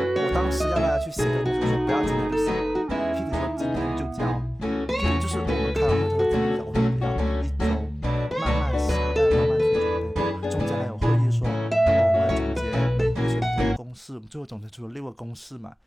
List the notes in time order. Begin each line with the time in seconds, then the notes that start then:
Already playing: F#2 F#4 B4
0.16 A3 C#4 F#4 C#5
0.30 C#2 C#3 E3 F#3 A3 E4 F#4 A4
0.35 C#4
0.60 D#5
0.75 C#3 E3 F#3 A3 C#4 E4 F#4 A4 E5
1.17 B1 B2 D#3 F#3 A3 B3 D#4 F#4 G#4 A4
1.46 F#4
1.62 B2 D#3 F#3 A3 B3 D#4 F#4 A4
1.87 A3 D#4 F#4 G#4
2.03 F#1 B2 D#3 F#3 A3 B3 D#4 F#4 A4
2.32 A4
2.46 B2 D#3 F#3 A3 B3 D#4 F#4 A4 B4
2.75 F#4
2.88 E2 E3 G#3 B3 C#4 D#4 E4 G#4
3.31 D#2 E3 G#3 B3 D#4 G#4
3.57 C#4 D#4 G#4
3.62 B3
3.74 C#2 E3 G#3 B3 D#4 G#4
4.17 B1 E3 G#3 B3 D#4 G#4
4.59 C#2 C#3 E3 A3 C#4 F#4 A4
4.89 C#5
5.03 E2 C#3 E3 A3 C#4 F#4
5.07 A4
5.31 A3 C#4 F#4
5.45 C#2 C#3 E3 A3 C#4 F#4 A4 B4
5.76 A4
5.88 F#2 C#3 E3 A3 C#4 F#4 A4
6.19 F#4
6.31 D2 D3 F#3 A3 C#4 F#4 A4
6.74 B1 D3 F#3 A3 C#4 F#4 A4
7.01 A3 C#4 F#4
7.16 C#2 D3 F#3 A3 C#4 F#4 A4
7.59 D2 D3 F#3 A3 C#4 F#4 A4
8.02 B1 B2 F#3 A3 D4 F#4 B4
8.29 C#5, muted upright bass stroke
8.45 C#2 B2 F#3 A3 D4 F#4 B4
8.72 A3 D4 F#4 B4
8.88 D2 B2 F#3 A3 D4 F#4 B4
9.16 A4
9.30 D#2 B2 F#3 A3 D4 F#4 B4
9.60 B4
9.73 E2 E3 B3 D4 G#4 B4
10.16 F#2 E3 B3 D4 G#4 B4
10.43 B3 D4 G#4
10.58 G#2 E3 B3 D4 G#4 B4
11.01 A#2 E3 B3 D4 G#4 B4
11.43 A2 C#3 E3 F#3 A3 C#4 E4 F#4
11.71 E5
11.86 F#2 C#3 E3 F#3 A3 C#4 E4 F#4
12.14 A3 C#4 F#4
12.29 C#2 C#3 E3 F#3 A3 C#4 E4 F#4 C#5
12.57 B4
12.73 B1 C#3 E3 F#3 A3 C#4 E4 F#4
12.99 A4
13.15 A#1 E3 A#3 C#4 F#4 A#4
13.42 F#5
13.57 G#1 E3 A#3 C#4 F#4 A#4